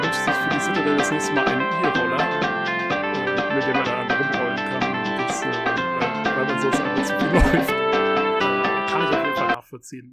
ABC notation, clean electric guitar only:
X:1
M:4/4
L:1/16
Q:1/4=125
K:C
V:1 name="Clean electric guitar"
A2 G2 G2 A2 G A2 G2 c2 G | c2 A2 G2 F2 G A2 G2 A2 B | A2 G2 G2 A2 G A2 G2 A2 G | c2 A2 G2 F2 G A2 G2 A2 z |
A2 G2 A2 B2 A G2 B2 c2 c |]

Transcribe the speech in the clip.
wünscht sich für die Citadel das nächste Mal einen E-Roller, äh, mit dem er dann rumrollen kann, damit es, äh, weil, weil, weil man sonst einfach zu viel läuft. Äh, kann ich auf jeden Fall nachvollziehen.